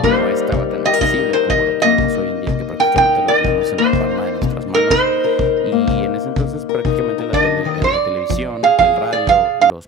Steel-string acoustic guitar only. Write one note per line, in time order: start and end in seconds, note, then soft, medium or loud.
0.03 0.49 C3 medium
0.03 3.54 G3 medium
0.03 1.83 A#3 soft
0.03 1.02 D#4 soft
0.03 0.85 A#4 medium
0.53 0.99 C3 medium
0.86 0.94 G4 medium
0.94 1.33 A#4 soft
1.01 1.47 C3 medium
1.01 2.96 D#4 medium
1.34 2.02 A#4 medium
1.51 1.96 C3 medium
1.84 3.78 A#3 medium
1.99 2.44 C3 medium
2.48 2.94 C3 medium
2.80 3.29 A#4 medium
2.96 3.42 C3 medium
2.96 4.75 D#4 medium
3.29 3.95 A#4 medium
3.45 3.90 C3 medium
3.79 5.71 A#3 medium
3.92 4.38 C3 medium
4.42 4.88 C3 medium
4.75 4.92 D#4 medium
4.91 5.36 C3 medium
4.91 6.85 D#4 medium
5.24 5.87 A#4 medium
5.39 5.85 C3 medium
5.72 7.83 A#3 medium
5.87 6.33 C3 medium
6.36 6.82 C3 medium
6.69 7.17 A#4 medium
6.85 7.30 C3 medium
6.85 7.85 D#4 medium
7.18 7.81 A#4 medium
7.33 7.65 D3 soft
7.65 7.82 D#3 medium
7.82 8.28 F3 medium
8.29 8.75 F3 medium
8.63 8.80 G#4 medium
8.80 9.25 F3 medium
8.80 9.12 G#4 medium
9.14 9.70 G#4 medium
9.29 9.70 F3 medium
9.63 9.70 D#4 medium